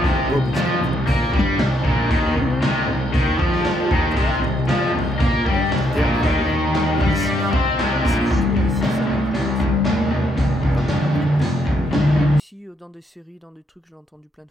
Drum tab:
HH |x---x---x---x---|x---x---x---x---|x---x---x---x---|x---x---x---x---|
SD |----o-------oo--|----o------oo---|----o-------oo--|----o-------o---|
BD |o-------o-o---o-|o-------o-o---o-|o-------o-o---o-|o-----o---o---o-|

HH |x---x---x---x---|x---x---x---x---|
SD |----o-------o---|---oo-------o---|
BD |o-o-------o-----|o-o-------o-----|